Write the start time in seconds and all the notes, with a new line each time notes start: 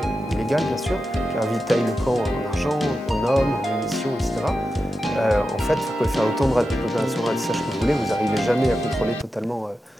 0.03 G#1 G3 A#3 C4 D#4 G#5, kick, closed hi-hat
0.31 G1, kick, closed hi-hat
0.49 closed hi-hat
0.58 G1 A#3 C4 D#4 G4, snare, closed hi-hat
0.86 E1 G4 G#4 C5 D#5 F5, kick, closed hi-hat
1.04 closed hi-hat
1.14 F1 G#3 C4 D#4 F4 G4 G#4 C5 D#5, kick, closed hi-hat
1.42 F4 G#4 C5 D#5, closed hi-hat
1.60 G#1, closed hi-hat
1.70 G#3 C4 D#4 F4 G4 G#4 C5 D#5, snare, closed hi-hat
1.97 G#1, kick, open hi-hat
2.15 F4 G#4 C5 D#5, closed hi-hat
2.25 F1 G#3 C4 D#4 G4, kick, closed hi-hat
2.53 F2 F4 G#4 C5 D#5, kick, closed hi-hat
2.71 closed hi-hat
2.81 D#2 G#3 C4 D#4 G4, snare, closed hi-hat
3.09 A1 A#5, kick, closed hi-hat
3.27 G#5, closed hi-hat
3.36 A#1 G#3 C4 D#4 F4 G#4 A#4 D#5 G#5, kick, closed hi-hat
3.64 F4 G#4 A#4 D#5 F5, closed hi-hat
3.82 G#1, closed hi-hat
3.92 G#3 C4 D#4 F4, snare, closed hi-hat
4.19 A#1, kick, open hi-hat
4.38 F4 G#4 A#4 D#5, closed hi-hat
4.47 G#1 A#3 C4 D#4 G4 G5, kick, closed hi-hat
4.75 G1, kick, closed hi-hat
4.93 closed hi-hat
4.99 G5, closed hi-hat
5.03 G1 A#3 C4 D#4 F#4 G#5, snare
5.12 G3
5.31 B1 G4 G#4 C5 D#5, kick, closed hi-hat
5.49 closed hi-hat
5.59 C2 A#3 D4 E4 G4 A#4 C5 E5 A#5, kick, closed hi-hat
5.77 snare
5.87 G4 A#4 C5 E5, closed hi-hat
6.04 D#2, kick, closed hi-hat
6.14 A#3 D4 E4 F#4 G4 A#4 C5 E5, snare, closed hi-hat
6.23 G4
6.42 D#2, kick, open hi-hat
6.61 G4 A#4 C5 E5, closed hi-hat
6.70 C2 A#3 D4 E4 G4, kick, snare, closed hi-hat
6.88 snare
6.98 C3 G4 A#4 C5 E5, snare, closed hi-hat
7.16 snare, closed hi-hat
7.23 A#2 A#3 D4 C6, snare, closed hi-hat
7.27 E4 G4 A#5
7.44 snare
7.53 E1 G4 A#4 C5 E5, snare, open hi-hat
7.72 snare, closed hi-hat
7.81 F1 D#3 G#3 G4 G#4 D#5 F5 G5, kick, closed hi-hat, crash, tambourine
8.09 closed hi-hat, tambourine
8.27 G#1 G4 G#4 D#5 F5, closed hi-hat
8.37 A#1 G#3 C4 D#4 G4 F5, snare, closed hi-hat, tambourine
8.64 F2 G#3 C4 D#4 G4, kick, open hi-hat, tambourine
8.83 G4 G#4 D#5 F5, closed hi-hat
8.92 F1 D#5, kick, closed hi-hat, tambourine